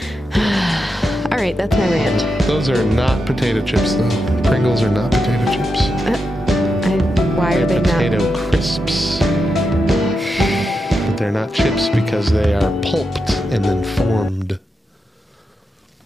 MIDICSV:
0, 0, Header, 1, 6, 480
1, 0, Start_track
1, 0, Tempo, 681044
1, 1210, Time_signature, 4, 2, 24, 8
1, 10069, End_track
2, 0, Start_track
2, 0, Title_t, "Upright piano"
2, 0, Program_c, 0, 0
2, 0, Control_c, 0, 64, 127
2, 0, Note_on_c, 0, 55, 48
2, 0, Note_on_c, 0, 57, 48
2, 0, Note_on_c, 0, 59, 54
2, 0, Note_on_c, 0, 62, 65
2, 0, Note_on_c, 0, 71, 68
2, 0, Note_on_c, 0, 74, 83
2, 226, Note_off_c, 0, 59, 0
2, 242, Note_on_c, 0, 69, 62
2, 253, Note_off_c, 0, 55, 0
2, 253, Note_off_c, 0, 57, 0
2, 253, Note_on_c, 0, 55, 37
2, 253, Note_on_c, 0, 57, 50
2, 256, Note_off_c, 0, 71, 0
2, 257, Note_on_c, 0, 59, 41
2, 468, Note_off_c, 0, 55, 0
2, 470, Note_off_c, 0, 59, 0
2, 698, Note_off_c, 0, 69, 0
2, 708, Note_off_c, 0, 57, 0
2, 722, Note_off_c, 0, 74, 0
2, 722, Note_on_c, 0, 74, 72
2, 736, Note_off_c, 0, 62, 0
2, 736, Note_on_c, 0, 62, 55
2, 1069, Note_off_c, 0, 62, 0
2, 1182, Note_off_c, 0, 74, 0
2, 1205, Note_on_c, 0, 57, 51
2, 1205, Note_on_c, 0, 76, 90
2, 1209, Note_on_c, 0, 59, 47
2, 1212, Note_on_c, 0, 66, 63
2, 1213, Note_on_c, 0, 64, 69
2, 1219, Control_c, 0, 64, 0
2, 1353, Control_c, 0, 64, 127
2, 1382, Note_off_c, 0, 76, 0
2, 1389, Note_off_c, 0, 64, 0
2, 1392, Note_on_c, 0, 76, 66
2, 1446, Note_off_c, 0, 76, 0
2, 1448, Note_on_c, 0, 74, 93
2, 1454, Note_on_c, 0, 62, 67
2, 1900, Note_off_c, 0, 57, 0
2, 1901, Note_off_c, 0, 59, 0
2, 1903, Note_off_c, 0, 66, 0
2, 1904, Note_off_c, 0, 62, 0
2, 1933, Note_on_c, 0, 57, 48
2, 1936, Note_on_c, 0, 59, 68
2, 1938, Note_on_c, 0, 71, 85
2, 1940, Note_on_c, 0, 66, 51
2, 1943, Note_off_c, 0, 74, 0
2, 2148, Note_off_c, 0, 57, 0
2, 2152, Note_off_c, 0, 66, 0
2, 2628, Note_off_c, 0, 59, 0
2, 2661, Note_on_c, 0, 74, 99
2, 2667, Note_on_c, 0, 62, 71
2, 2675, Note_off_c, 0, 71, 0
2, 3110, Note_off_c, 0, 62, 0
2, 3134, Note_on_c, 0, 57, 54
2, 3138, Note_on_c, 0, 59, 53
2, 3144, Note_on_c, 0, 66, 65
2, 3144, Note_on_c, 0, 76, 91
2, 3145, Note_on_c, 0, 64, 73
2, 3150, Note_off_c, 0, 74, 0
2, 3451, Note_off_c, 0, 57, 0
2, 3454, Note_off_c, 0, 59, 0
2, 3456, Note_off_c, 0, 66, 0
2, 3590, Note_off_c, 0, 64, 0
2, 3613, Note_on_c, 0, 78, 99
2, 3614, Note_on_c, 0, 66, 81
2, 3631, Note_off_c, 0, 76, 0
2, 3836, Note_off_c, 0, 66, 0
2, 3853, Note_on_c, 0, 79, 116
2, 3856, Note_on_c, 0, 55, 82
2, 3859, Note_off_c, 0, 78, 0
2, 4544, Note_off_c, 0, 79, 0
2, 4545, Note_off_c, 0, 55, 0
2, 4573, Note_on_c, 0, 74, 100
2, 4578, Note_on_c, 0, 62, 76
2, 5026, Note_off_c, 0, 62, 0
2, 5049, Note_on_c, 0, 55, 58
2, 5052, Note_on_c, 0, 62, 50
2, 5058, Note_on_c, 0, 76, 100
2, 5059, Note_on_c, 0, 66, 62
2, 5060, Note_on_c, 0, 64, 78
2, 5061, Control_c, 0, 64, 0
2, 5066, Note_off_c, 0, 74, 0
2, 5177, Control_c, 0, 64, 127
2, 5279, Note_off_c, 0, 64, 0
2, 5286, Note_off_c, 0, 62, 0
2, 5297, Note_on_c, 0, 62, 72
2, 5297, Note_on_c, 0, 74, 93
2, 5302, Note_off_c, 0, 76, 0
2, 5369, Note_off_c, 0, 55, 0
2, 5374, Note_off_c, 0, 66, 0
2, 5746, Note_off_c, 0, 62, 0
2, 5778, Note_on_c, 0, 59, 72
2, 5778, Note_on_c, 0, 71, 103
2, 5788, Note_off_c, 0, 74, 0
2, 6466, Note_off_c, 0, 59, 0
2, 6466, Note_off_c, 0, 71, 0
2, 6493, Note_on_c, 0, 74, 86
2, 6500, Note_on_c, 0, 62, 74
2, 6715, Note_off_c, 0, 74, 0
2, 6719, Note_off_c, 0, 62, 0
2, 6734, Note_on_c, 0, 76, 107
2, 6738, Note_on_c, 0, 64, 78
2, 6956, Note_off_c, 0, 76, 0
2, 6958, Note_off_c, 0, 64, 0
2, 6972, Note_on_c, 0, 58, 96
2, 6977, Note_on_c, 0, 64, 102
2, 6981, Control_c, 0, 64, 0
2, 7098, Control_c, 0, 64, 127
2, 7135, Note_off_c, 0, 58, 0
2, 7138, Note_off_c, 0, 64, 0
2, 7330, Note_on_c, 0, 79, 105
2, 7335, Note_on_c, 0, 67, 102
2, 7494, Note_off_c, 0, 79, 0
2, 7497, Note_off_c, 0, 67, 0
2, 8165, Note_on_c, 0, 76, 96
2, 8174, Note_on_c, 0, 64, 91
2, 8332, Note_off_c, 0, 76, 0
2, 8337, Note_off_c, 0, 64, 0
2, 8885, Note_on_c, 0, 61, 96
2, 8890, Note_on_c, 0, 66, 88
2, 8896, Note_on_c, 0, 69, 92
2, 8899, Note_on_c, 0, 78, 110
2, 8903, Control_c, 0, 64, 0
2, 9012, Control_c, 0, 64, 127
2, 9248, Note_off_c, 0, 61, 0
2, 9251, Note_off_c, 0, 66, 0
2, 9254, Note_off_c, 0, 69, 0
2, 9255, Note_off_c, 0, 78, 0
2, 9369, Note_on_c, 0, 61, 67
2, 9371, Note_on_c, 0, 66, 66
2, 9374, Note_on_c, 0, 69, 73
2, 9382, Note_on_c, 0, 78, 78
2, 9551, Note_off_c, 0, 61, 0
2, 9552, Note_off_c, 0, 66, 0
2, 9553, Note_off_c, 0, 69, 0
2, 9558, Note_off_c, 0, 78, 0
2, 9599, Note_on_c, 0, 61, 67
2, 9604, Note_on_c, 0, 66, 65
2, 9607, Note_on_c, 0, 69, 62
2, 9613, Note_on_c, 0, 78, 78
2, 9786, Note_off_c, 0, 61, 0
2, 9789, Note_off_c, 0, 66, 0
2, 9790, Note_off_c, 0, 69, 0
2, 9793, Note_off_c, 0, 78, 0
2, 9846, Note_on_c, 0, 61, 73
2, 9850, Note_on_c, 0, 66, 61
2, 9854, Note_on_c, 0, 69, 64
2, 9859, Note_on_c, 0, 73, 80
2, 10069, Note_off_c, 0, 61, 0
2, 10069, Note_off_c, 0, 66, 0
2, 10069, Note_off_c, 0, 69, 0
2, 10069, Note_off_c, 0, 73, 0
2, 10069, End_track
3, 0, Start_track
3, 0, Title_t, "Steel-string acoustic guitar"
3, 0, Program_c, 1, 25
3, 1203, Note_on_c, 1, 55, 90
3, 1210, Note_on_c, 1, 59, 83
3, 1212, Note_on_c, 1, 62, 85
3, 1218, Note_on_c, 1, 66, 93
3, 1689, Note_off_c, 1, 55, 0
3, 1691, Note_on_c, 1, 55, 82
3, 1693, Note_off_c, 1, 59, 0
3, 1694, Note_off_c, 1, 66, 0
3, 1695, Note_off_c, 1, 62, 0
3, 1695, Note_on_c, 1, 59, 88
3, 1697, Note_on_c, 1, 62, 83
3, 1704, Note_on_c, 1, 66, 86
3, 1916, Note_off_c, 1, 66, 0
3, 1925, Note_on_c, 1, 66, 67
3, 1930, Note_off_c, 1, 62, 0
3, 1931, Note_off_c, 1, 55, 0
3, 1933, Note_off_c, 1, 59, 0
3, 1938, Note_on_c, 1, 62, 58
3, 1948, Note_on_c, 1, 59, 51
3, 2167, Note_off_c, 1, 66, 0
3, 2170, Note_off_c, 1, 59, 0
3, 2171, Note_on_c, 1, 55, 65
3, 2174, Note_off_c, 1, 62, 0
3, 2179, Note_on_c, 1, 59, 64
3, 2185, Note_on_c, 1, 62, 76
3, 2189, Note_on_c, 1, 66, 70
3, 2400, Note_off_c, 1, 66, 0
3, 2408, Note_on_c, 1, 66, 61
3, 2411, Note_off_c, 1, 55, 0
3, 2413, Note_off_c, 1, 62, 0
3, 2415, Note_off_c, 1, 59, 0
3, 2421, Note_on_c, 1, 62, 61
3, 2426, Note_on_c, 1, 59, 50
3, 2644, Note_off_c, 1, 59, 0
3, 2646, Note_on_c, 1, 55, 84
3, 2649, Note_off_c, 1, 66, 0
3, 2650, Note_off_c, 1, 62, 0
3, 2653, Note_on_c, 1, 59, 100
3, 2658, Note_on_c, 1, 62, 97
3, 2662, Note_on_c, 1, 66, 97
3, 3124, Note_off_c, 1, 55, 0
3, 3127, Note_on_c, 1, 55, 94
3, 3128, Note_off_c, 1, 59, 0
3, 3130, Note_off_c, 1, 66, 0
3, 3131, Note_on_c, 1, 59, 94
3, 3135, Note_off_c, 1, 62, 0
3, 3138, Note_on_c, 1, 62, 94
3, 3138, Note_on_c, 1, 66, 99
3, 3604, Note_off_c, 1, 55, 0
3, 3606, Note_on_c, 1, 55, 88
3, 3611, Note_off_c, 1, 59, 0
3, 3611, Note_off_c, 1, 66, 0
3, 3613, Note_off_c, 1, 62, 0
3, 3614, Note_on_c, 1, 59, 92
3, 3616, Note_on_c, 1, 62, 92
3, 3619, Note_on_c, 1, 66, 98
3, 3842, Note_off_c, 1, 66, 0
3, 3848, Note_off_c, 1, 55, 0
3, 3850, Note_on_c, 1, 66, 62
3, 3851, Note_off_c, 1, 62, 0
3, 3852, Note_off_c, 1, 59, 0
3, 3859, Note_on_c, 1, 62, 55
3, 3868, Note_on_c, 1, 59, 49
3, 4084, Note_on_c, 1, 55, 63
3, 4087, Note_off_c, 1, 59, 0
3, 4090, Note_off_c, 1, 66, 0
3, 4092, Note_off_c, 1, 62, 0
3, 4096, Note_on_c, 1, 59, 80
3, 4101, Note_on_c, 1, 62, 75
3, 4106, Note_on_c, 1, 66, 83
3, 4313, Note_off_c, 1, 66, 0
3, 4322, Note_on_c, 1, 66, 60
3, 4324, Note_off_c, 1, 62, 0
3, 4327, Note_off_c, 1, 55, 0
3, 4332, Note_on_c, 1, 62, 53
3, 4333, Note_off_c, 1, 59, 0
3, 4341, Note_on_c, 1, 59, 48
3, 4558, Note_off_c, 1, 59, 0
3, 4560, Note_on_c, 1, 55, 88
3, 4564, Note_off_c, 1, 62, 0
3, 4566, Note_off_c, 1, 66, 0
3, 4566, Note_on_c, 1, 59, 102
3, 4573, Note_on_c, 1, 62, 106
3, 4575, Note_on_c, 1, 66, 98
3, 5043, Note_on_c, 1, 43, 93
3, 5046, Note_off_c, 1, 55, 0
3, 5049, Note_on_c, 1, 50, 98
3, 5049, Note_on_c, 1, 52, 97
3, 5053, Note_off_c, 1, 59, 0
3, 5053, Note_off_c, 1, 62, 0
3, 5053, Note_off_c, 1, 66, 0
3, 5056, Note_on_c, 1, 55, 94
3, 5056, Note_on_c, 1, 59, 96
3, 5060, Note_on_c, 1, 64, 107
3, 5514, Note_off_c, 1, 43, 0
3, 5522, Note_on_c, 1, 43, 88
3, 5523, Note_off_c, 1, 50, 0
3, 5525, Note_off_c, 1, 52, 0
3, 5526, Note_on_c, 1, 50, 96
3, 5528, Note_off_c, 1, 59, 0
3, 5528, Note_on_c, 1, 52, 101
3, 5530, Note_off_c, 1, 55, 0
3, 5533, Note_on_c, 1, 55, 89
3, 5536, Note_off_c, 1, 64, 0
3, 5536, Note_on_c, 1, 59, 97
3, 5539, Note_on_c, 1, 64, 93
3, 5751, Note_off_c, 1, 64, 0
3, 5760, Note_on_c, 1, 64, 62
3, 5761, Note_off_c, 1, 59, 0
3, 5766, Note_off_c, 1, 43, 0
3, 5768, Note_off_c, 1, 55, 0
3, 5769, Note_off_c, 1, 50, 0
3, 5769, Note_off_c, 1, 52, 0
3, 5769, Note_on_c, 1, 59, 58
3, 5776, Note_on_c, 1, 55, 55
3, 5780, Note_on_c, 1, 52, 51
3, 5997, Note_off_c, 1, 52, 0
3, 6002, Note_off_c, 1, 55, 0
3, 6005, Note_off_c, 1, 64, 0
3, 6006, Note_on_c, 1, 52, 64
3, 6010, Note_off_c, 1, 59, 0
3, 6010, Note_on_c, 1, 55, 70
3, 6019, Note_on_c, 1, 59, 73
3, 6025, Note_on_c, 1, 64, 91
3, 6240, Note_off_c, 1, 64, 0
3, 6246, Note_off_c, 1, 59, 0
3, 6249, Note_off_c, 1, 52, 0
3, 6249, Note_on_c, 1, 64, 60
3, 6251, Note_off_c, 1, 55, 0
3, 6255, Note_on_c, 1, 59, 58
3, 6265, Note_on_c, 1, 55, 49
3, 6269, Note_on_c, 1, 52, 53
3, 6482, Note_off_c, 1, 52, 0
3, 6485, Note_on_c, 1, 43, 85
3, 6486, Note_off_c, 1, 55, 0
3, 6488, Note_on_c, 1, 50, 84
3, 6490, Note_off_c, 1, 59, 0
3, 6490, Note_off_c, 1, 64, 0
3, 6491, Note_on_c, 1, 52, 91
3, 6494, Note_on_c, 1, 55, 106
3, 6498, Note_on_c, 1, 59, 97
3, 6498, Note_on_c, 1, 64, 103
3, 6956, Note_off_c, 1, 52, 0
3, 6959, Note_off_c, 1, 55, 0
3, 6959, Note_on_c, 1, 55, 98
3, 6966, Note_on_c, 1, 58, 96
3, 6968, Note_off_c, 1, 43, 0
3, 6969, Note_off_c, 1, 59, 0
3, 6969, Note_off_c, 1, 64, 0
3, 6971, Note_on_c, 1, 62, 95
3, 6972, Note_on_c, 1, 64, 101
3, 6993, Note_off_c, 1, 50, 0
3, 7127, Note_off_c, 1, 55, 0
3, 7132, Note_off_c, 1, 58, 0
3, 7135, Note_off_c, 1, 62, 0
3, 7135, Note_off_c, 1, 64, 0
3, 7317, Note_on_c, 1, 55, 96
3, 7324, Note_on_c, 1, 58, 87
3, 7327, Note_on_c, 1, 62, 97
3, 7333, Note_on_c, 1, 64, 85
3, 7487, Note_off_c, 1, 55, 0
3, 7491, Note_off_c, 1, 58, 0
3, 7493, Note_off_c, 1, 62, 0
3, 7496, Note_off_c, 1, 64, 0
3, 7679, Note_on_c, 1, 64, 100
3, 7691, Note_on_c, 1, 62, 94
3, 7699, Note_on_c, 1, 58, 98
3, 7848, Note_off_c, 1, 64, 0
3, 7855, Note_off_c, 1, 62, 0
3, 7859, Note_off_c, 1, 58, 0
3, 8162, Note_on_c, 1, 64, 100
3, 8172, Note_on_c, 1, 62, 98
3, 8182, Note_on_c, 1, 58, 97
3, 8330, Note_off_c, 1, 64, 0
3, 8336, Note_off_c, 1, 62, 0
3, 8342, Note_off_c, 1, 58, 0
3, 10069, End_track
4, 0, Start_track
4, 0, Title_t, "String section"
4, 0, Program_c, 2, 48
4, 1202, Note_on_c, 2, 62, 75
4, 1204, Note_on_c, 2, 55, 67
4, 1205, Note_on_c, 2, 50, 75
4, 1206, Note_on_c, 2, 59, 68
4, 5018, Note_off_c, 2, 62, 0
4, 5057, Note_on_c, 2, 52, 71
4, 5058, Note_on_c, 2, 64, 86
4, 6941, Note_off_c, 2, 59, 0
4, 6966, Note_on_c, 2, 58, 74
4, 8862, Note_off_c, 2, 50, 0
4, 8862, Note_off_c, 2, 55, 0
4, 8869, Note_off_c, 2, 52, 0
4, 8869, Note_off_c, 2, 64, 0
4, 8871, Note_off_c, 2, 58, 0
4, 8885, Note_on_c, 2, 49, 54
4, 8887, Note_on_c, 2, 61, 61
4, 8890, Note_on_c, 2, 45, 64
4, 8890, Note_on_c, 2, 54, 53
4, 8893, Note_on_c, 2, 66, 67
4, 10069, Note_off_c, 2, 45, 0
4, 10069, Note_off_c, 2, 49, 0
4, 10069, Note_off_c, 2, 54, 0
4, 10069, Note_off_c, 2, 61, 0
4, 10069, Note_off_c, 2, 66, 0
4, 10069, End_track
5, 0, Start_track
5, 0, Title_t, "Analog synth bass"
5, 0, Program_c, 3, 38
5, 10, Note_on_c, 3, 38, 88
5, 233, Note_off_c, 3, 38, 0
5, 247, Note_on_c, 3, 31, 93
5, 732, Note_on_c, 3, 33, 90
5, 742, Note_off_c, 3, 31, 0
5, 954, Note_off_c, 3, 33, 0
5, 969, Note_on_c, 3, 30, 81
5, 1193, Note_off_c, 3, 30, 0
5, 1211, Note_on_c, 3, 31, 99
5, 1902, Note_off_c, 3, 31, 0
5, 1933, Note_on_c, 3, 31, 109
5, 2623, Note_off_c, 3, 31, 0
5, 2652, Note_on_c, 3, 30, 94
5, 2874, Note_off_c, 3, 30, 0
5, 2892, Note_on_c, 3, 30, 96
5, 3114, Note_off_c, 3, 30, 0
5, 3132, Note_on_c, 3, 31, 97
5, 3823, Note_off_c, 3, 31, 0
5, 3855, Note_on_c, 3, 31, 103
5, 4545, Note_off_c, 3, 31, 0
5, 4571, Note_on_c, 3, 30, 81
5, 4794, Note_off_c, 3, 30, 0
5, 4815, Note_on_c, 3, 30, 90
5, 5036, Note_off_c, 3, 30, 0
5, 5052, Note_on_c, 3, 31, 105
5, 5743, Note_off_c, 3, 31, 0
5, 5764, Note_on_c, 3, 31, 107
5, 6459, Note_off_c, 3, 31, 0
5, 6491, Note_on_c, 3, 30, 90
5, 6715, Note_off_c, 3, 30, 0
5, 6731, Note_on_c, 3, 30, 85
5, 6954, Note_off_c, 3, 30, 0
5, 6971, Note_on_c, 3, 31, 114
5, 7134, Note_off_c, 3, 31, 0
5, 7331, Note_on_c, 3, 31, 102
5, 7495, Note_off_c, 3, 31, 0
5, 7692, Note_on_c, 3, 31, 108
5, 7855, Note_off_c, 3, 31, 0
5, 8172, Note_on_c, 3, 31, 109
5, 8336, Note_off_c, 3, 31, 0
5, 8894, Note_on_c, 3, 30, 94
5, 9586, Note_off_c, 3, 30, 0
5, 9612, Note_on_c, 3, 33, 78
5, 9837, Note_off_c, 3, 33, 0
5, 9850, Note_on_c, 3, 30, 95
5, 10069, Note_off_c, 3, 30, 0
5, 10069, End_track
6, 0, Start_track
6, 0, Title_t, "Drums"
6, 12, Note_on_c, 9, 42, 64
6, 83, Note_off_c, 9, 42, 0
6, 246, Note_on_c, 9, 36, 95
6, 246, Note_on_c, 9, 42, 73
6, 317, Note_off_c, 9, 36, 0
6, 317, Note_off_c, 9, 42, 0
6, 367, Note_on_c, 9, 38, 31
6, 438, Note_off_c, 9, 38, 0
6, 489, Note_on_c, 9, 42, 62
6, 560, Note_off_c, 9, 42, 0
6, 727, Note_on_c, 9, 38, 72
6, 727, Note_on_c, 9, 42, 64
6, 731, Note_on_c, 9, 36, 73
6, 798, Note_off_c, 9, 38, 0
6, 798, Note_off_c, 9, 42, 0
6, 801, Note_off_c, 9, 36, 0
6, 972, Note_on_c, 9, 42, 69
6, 1043, Note_off_c, 9, 42, 0
6, 1212, Note_on_c, 9, 49, 96
6, 1213, Note_on_c, 9, 36, 114
6, 1282, Note_off_c, 9, 49, 0
6, 1283, Note_off_c, 9, 36, 0
6, 1455, Note_on_c, 9, 42, 61
6, 1526, Note_off_c, 9, 42, 0
6, 1691, Note_on_c, 9, 36, 112
6, 1692, Note_on_c, 9, 38, 109
6, 1693, Note_on_c, 9, 42, 76
6, 1762, Note_off_c, 9, 36, 0
6, 1763, Note_off_c, 9, 38, 0
6, 1763, Note_off_c, 9, 42, 0
6, 1940, Note_on_c, 9, 42, 67
6, 2010, Note_off_c, 9, 42, 0
6, 2053, Note_on_c, 9, 43, 58
6, 2055, Note_on_c, 9, 42, 42
6, 2123, Note_off_c, 9, 43, 0
6, 2126, Note_off_c, 9, 42, 0
6, 2171, Note_on_c, 9, 36, 116
6, 2174, Note_on_c, 9, 42, 73
6, 2242, Note_off_c, 9, 36, 0
6, 2244, Note_off_c, 9, 42, 0
6, 2411, Note_on_c, 9, 42, 77
6, 2481, Note_off_c, 9, 42, 0
6, 2650, Note_on_c, 9, 38, 89
6, 2650, Note_on_c, 9, 42, 66
6, 2652, Note_on_c, 9, 36, 98
6, 2721, Note_off_c, 9, 38, 0
6, 2721, Note_off_c, 9, 42, 0
6, 2723, Note_off_c, 9, 36, 0
6, 2890, Note_on_c, 9, 42, 84
6, 2961, Note_off_c, 9, 42, 0
6, 3014, Note_on_c, 9, 43, 58
6, 3084, Note_off_c, 9, 43, 0
6, 3133, Note_on_c, 9, 42, 85
6, 3134, Note_on_c, 9, 36, 118
6, 3204, Note_off_c, 9, 36, 0
6, 3204, Note_off_c, 9, 42, 0
6, 3376, Note_on_c, 9, 42, 56
6, 3446, Note_off_c, 9, 42, 0
6, 3610, Note_on_c, 9, 36, 115
6, 3610, Note_on_c, 9, 38, 110
6, 3611, Note_on_c, 9, 42, 91
6, 3680, Note_off_c, 9, 38, 0
6, 3681, Note_off_c, 9, 36, 0
6, 3681, Note_off_c, 9, 42, 0
6, 3855, Note_on_c, 9, 42, 75
6, 3926, Note_off_c, 9, 42, 0
6, 3975, Note_on_c, 9, 42, 48
6, 4045, Note_off_c, 9, 42, 0
6, 4090, Note_on_c, 9, 36, 112
6, 4092, Note_on_c, 9, 42, 76
6, 4160, Note_off_c, 9, 36, 0
6, 4162, Note_off_c, 9, 42, 0
6, 4207, Note_on_c, 9, 38, 37
6, 4278, Note_off_c, 9, 38, 0
6, 4328, Note_on_c, 9, 42, 76
6, 4398, Note_off_c, 9, 42, 0
6, 4569, Note_on_c, 9, 38, 98
6, 4569, Note_on_c, 9, 42, 70
6, 4572, Note_on_c, 9, 36, 92
6, 4640, Note_off_c, 9, 38, 0
6, 4640, Note_off_c, 9, 42, 0
6, 4642, Note_off_c, 9, 36, 0
6, 4809, Note_on_c, 9, 42, 85
6, 4880, Note_off_c, 9, 42, 0
6, 4932, Note_on_c, 9, 43, 65
6, 5002, Note_off_c, 9, 43, 0
6, 5052, Note_on_c, 9, 36, 121
6, 5053, Note_on_c, 9, 42, 77
6, 5123, Note_off_c, 9, 36, 0
6, 5124, Note_off_c, 9, 42, 0
6, 5295, Note_on_c, 9, 42, 61
6, 5365, Note_off_c, 9, 42, 0
6, 5416, Note_on_c, 9, 42, 47
6, 5486, Note_off_c, 9, 42, 0
6, 5531, Note_on_c, 9, 36, 116
6, 5534, Note_on_c, 9, 38, 103
6, 5535, Note_on_c, 9, 42, 87
6, 5601, Note_off_c, 9, 36, 0
6, 5604, Note_off_c, 9, 38, 0
6, 5605, Note_off_c, 9, 42, 0
6, 5775, Note_on_c, 9, 42, 75
6, 5846, Note_off_c, 9, 42, 0
6, 5891, Note_on_c, 9, 42, 47
6, 5962, Note_off_c, 9, 42, 0
6, 6009, Note_on_c, 9, 36, 116
6, 6014, Note_on_c, 9, 42, 87
6, 6080, Note_off_c, 9, 36, 0
6, 6085, Note_off_c, 9, 42, 0
6, 6253, Note_on_c, 9, 42, 81
6, 6323, Note_off_c, 9, 42, 0
6, 6492, Note_on_c, 9, 36, 100
6, 6493, Note_on_c, 9, 38, 94
6, 6493, Note_on_c, 9, 42, 76
6, 6562, Note_off_c, 9, 36, 0
6, 6564, Note_off_c, 9, 38, 0
6, 6564, Note_off_c, 9, 42, 0
6, 6736, Note_on_c, 9, 42, 84
6, 6806, Note_off_c, 9, 42, 0
6, 6852, Note_on_c, 9, 43, 59
6, 6923, Note_off_c, 9, 43, 0
6, 6971, Note_on_c, 9, 36, 100
6, 6973, Note_on_c, 9, 38, 109
6, 6973, Note_on_c, 9, 49, 84
6, 7042, Note_off_c, 9, 36, 0
6, 7044, Note_off_c, 9, 38, 0
6, 7044, Note_off_c, 9, 49, 0
6, 7332, Note_on_c, 9, 36, 104
6, 7333, Note_on_c, 9, 38, 95
6, 7402, Note_off_c, 9, 36, 0
6, 7404, Note_off_c, 9, 38, 0
6, 7692, Note_on_c, 9, 36, 111
6, 7692, Note_on_c, 9, 38, 100
6, 7762, Note_off_c, 9, 36, 0
6, 7763, Note_off_c, 9, 38, 0
6, 8170, Note_on_c, 9, 38, 97
6, 8170, Note_on_c, 9, 49, 83
6, 8171, Note_on_c, 9, 36, 108
6, 8241, Note_off_c, 9, 38, 0
6, 8241, Note_off_c, 9, 49, 0
6, 8242, Note_off_c, 9, 36, 0
6, 8412, Note_on_c, 9, 47, 79
6, 8482, Note_off_c, 9, 47, 0
6, 8651, Note_on_c, 9, 43, 109
6, 8721, Note_off_c, 9, 43, 0
6, 8770, Note_on_c, 9, 43, 94
6, 8841, Note_off_c, 9, 43, 0
6, 8887, Note_on_c, 9, 42, 76
6, 8891, Note_on_c, 9, 36, 108
6, 8957, Note_off_c, 9, 42, 0
6, 8961, Note_off_c, 9, 36, 0
6, 9134, Note_on_c, 9, 42, 56
6, 9204, Note_off_c, 9, 42, 0
6, 9248, Note_on_c, 9, 42, 41
6, 9319, Note_off_c, 9, 42, 0
6, 9368, Note_on_c, 9, 38, 97
6, 9369, Note_on_c, 9, 36, 104
6, 9369, Note_on_c, 9, 42, 68
6, 9438, Note_off_c, 9, 38, 0
6, 9439, Note_off_c, 9, 42, 0
6, 9440, Note_off_c, 9, 36, 0
6, 9609, Note_on_c, 9, 42, 58
6, 9680, Note_off_c, 9, 42, 0
6, 9848, Note_on_c, 9, 42, 70
6, 9849, Note_on_c, 9, 36, 99
6, 9919, Note_off_c, 9, 36, 0
6, 9919, Note_off_c, 9, 42, 0
6, 10069, End_track
0, 0, End_of_file